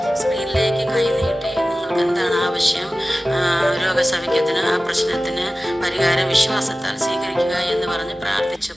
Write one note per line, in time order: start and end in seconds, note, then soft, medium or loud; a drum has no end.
0.00 0.60 F3 medium
0.00 0.88 C4 medium
0.00 0.88 F4 medium
0.00 0.26 G4 medium
0.00 0.19 A4 medium
0.00 1.31 A#4 medium
0.00 0.37 C5 medium
0.06 0.13 D5 medium
0.20 1.52 A4 medium
0.20 calabash click soft
0.24 0.58 C5 medium
0.38 1.56 G4 medium
0.38 calabash click soft
0.54 1.96 C3 medium
0.54 calabash thump medium
0.58 0.88 A4 medium
0.87 1.05 C4 medium
0.87 calabash click medium
0.94 1.08 A#4 medium
1.05 1.22 C4 medium
1.10 1.25 C5 medium
1.22 2.41 C4 medium
1.22 calabash thump medium
1.27 1.34 D5 medium
1.44 1.89 E5 loud
1.56 1.96 E4 medium
1.56 2.98 G4 medium
1.56 calabash click soft
1.90 3.32 F3 medium
1.90 3.09 C5 medium
1.96 2.21 F4 medium
2.08 3.60 F4 soft
2.19 2.25 A#4 medium
2.28 2.96 A4 medium
2.41 3.77 C4 medium
2.75 3.75 F5 soft
2.92 3.64 G4 medium
2.92 3.59 A4 medium
3.09 3.66 A#4 medium
3.25 4.68 C3 medium
3.60 4.91 A4 medium
3.60 3.97 D5 loud
3.77 3.94 C4 medium
3.94 5.12 C4 medium
3.94 4.31 C5 medium
4.27 4.69 E4 medium
4.27 5.69 G4 medium
4.27 4.65 A#4 medium
4.62 6.05 F3 medium
4.62 4.96 A4 medium
4.62 5.81 C5 medium
4.79 6.31 F4 soft
4.97 5.68 A4 medium
5.13 6.16 C4 medium
5.46 6.46 F5 soft
5.64 6.01 F4 medium
5.64 6.32 A4 medium
5.81 6.39 A#4 medium
5.98 7.42 C3 medium
5.98 6.99 G4 medium
6.16 6.49 C4 medium
6.33 7.64 A4 medium
6.50 6.67 C4 medium
6.68 7.87 C4 medium
7.01 7.41 E4 medium
7.01 8.42 G4 medium
7.35 8.56 F3 medium
7.35 8.54 C5 medium
7.35 7.72 C5 medium
7.54 8.56 F4 medium
7.69 8.41 A4 medium
7.87 8.56 C4 medium
8.22 8.56 F5 medium
8.38 8.56 A4 medium
8.38 8.56 C5 medium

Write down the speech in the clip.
സ്ക്രീനിലേക്ക് കൈ നീട്ടി നിങ്ങൾക്ക് എന്താണ് ആവശ്യം? രോഗസൗഖ്യത്തിന് ആ പ്രശ്നത്തിന് പരിഹാരം വിശ്വാസത്താൽ സ്വീകരിക്കുക എന്ന് പറഞ്ഞ് പ്രാർത്ഥിച്ചു.